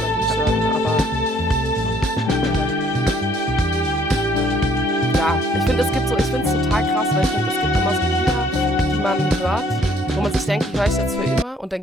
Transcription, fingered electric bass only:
Already playing: A1
0.21 G#1
0.47 A1
0.86 A2
1.12 C2
1.39 E2
1.51 C2
1.76 A1
2.03 muted fingered electric bass stroke
2.16 A2
2.29 B1
2.95 B2
3.21 G2
3.48 B1
3.59 E2
3.85 D2
4.11 A1
4.37 A#1
4.62 B1
5.02 B2
5.28 E2
5.54 G2
5.67 E2
5.92 B1
6.19 B1
6.45 D2
7.11 D3
7.37 A2
7.63 D2
7.75 F#2
8.01 E2
8.27 C2
8.53 C#2
8.79 D2
9.19 D3
9.45 E2
9.70 A2
9.83 F#2
10.07 D2
10.47 D3
10.73 B1
10.86 C2
11.26 C3

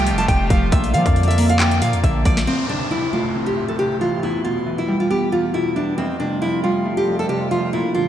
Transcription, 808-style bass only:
Already playing: C2
0.12 F1
0.28 F1
0.50 F1
0.72 A#1
0.94 F3
1.06 F2
1.82 A#2
1.93 F2
2.04 A#1
2.25 A#1

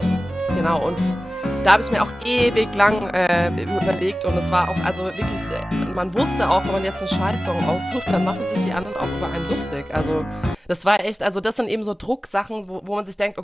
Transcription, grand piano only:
Already playing: F#1
0.49 G#1
1.43 C#2
2.38 G#1
3.33 F#2
4.27 E2
5.22 A1
6.16 C#2
7.11 F#2
8.06 G#2
9.01 C#2
9.96 G#1
10.44 A1

